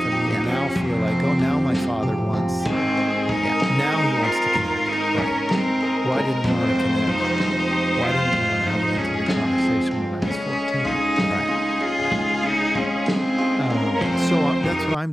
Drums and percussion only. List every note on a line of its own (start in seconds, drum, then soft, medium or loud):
0.12 ride soft
0.44 ride soft
0.75 kick loud
0.75 ride medium
1.08 ride soft
1.39 kick medium
1.39 ride soft
1.73 snare medium
2.03 high tom medium
2.18 mid tom medium
2.33 mid tom medium
2.65 kick loud
2.65 ride medium
2.97 ride soft
3.29 kick medium
3.29 ride soft
3.60 snare loud
3.60 ride medium
3.92 ride soft
4.24 ride soft
4.55 kick loud
4.55 ride medium
4.86 ride soft
5.18 kick medium
5.18 ride soft
5.49 snare loud
5.49 ride medium
5.80 ride soft
6.12 ride soft
6.44 kick loud
6.44 ride medium
6.75 ride soft
7.07 kick medium
7.07 ride soft
7.38 snare loud
7.38 ride medium
7.69 ride soft
8.01 ride soft
8.32 kick loud
8.32 ride medium
8.64 ride soft
8.95 kick medium
8.95 ride soft
9.26 snare loud
9.26 ride medium
9.58 ride soft
9.91 ride soft
10.22 kick loud
10.22 ride medium
10.53 ride soft
10.85 kick medium
10.85 ride soft
11.16 snare loud
11.16 ride medium
11.48 ride soft
11.80 ride soft
12.12 kick loud
12.12 ride medium
12.43 ride soft
12.75 kick medium
12.75 ride soft
13.06 snare medium
13.06 ride medium
13.38 ride soft
13.70 ride soft
14.01 kick loud
14.01 ride medium
14.33 ride soft
14.63 kick medium
14.63 ride soft